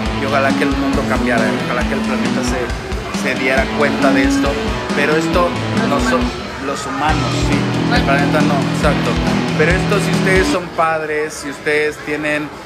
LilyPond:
<<
  \new Staff \with { instrumentName = "Distorted electric guitar" } { \clef bass \time 4/4 \key a \major \tempo 4 = 136 <a, a>4 <cis cis'>4 <a, a>8 <b, b>4 <e e'>8 | <a, a>4 <b, b>8 r2 <d d'>8 | <a, a>4 <cis cis'>4 <a, a>8 <b, b>4 <e e'>8 | <b, b>8 <a, a>8 <b, b>4 r2 |
<e, b, e>4. <e, b, e>2~ <e, b, e>8 | <e, b, e>4. <e, b, e>2 <d a d'>8 | }
  \new DrumStaff \with { instrumentName = "Drums" } \drummode { \time 4/4 <bd cymr>8 cymr8 <cymr sn>8 <bd cymr>8 <bd cymr>8 <bd cymr>8 <cymr sn>8 cymr8 | <bd cymr>8 cymr8 <cymr sn>8 <bd cymr>8 <bd cymr>8 <bd cymr>8 <cymr sn>8 cymr8 | <bd cymr>8 cymr8 <cymr sn>8 <bd cymr>8 <bd cymr>8 <bd cymr>8 <cymr sn>8 cymr8 | <bd cymr>8 cymr8 <cymr sn>8 <bd cymr>8 <cymc bd>4 r4 |
<cymc bd>8 cymr16 bd16 <cymr sn>8 cymr16 sn16 <bd cymr>8 cymr8 <cymr sn>16 sn16 cymr8 | <bd cymr>8 cymr16 bd16 <cymr sn>8 cymr8 <bd cymr>8 cymr8 <cymr sn>16 sn16 <cymc bd>8 | }
>>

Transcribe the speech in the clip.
y ojalá que el mundo cambiara, ojalá que el planeta se, se diera cuenta de esto. Pero esto no son los humanos, sí, el planeta no, exacto. Pero esto si ustedes son padres, si ustedes tienen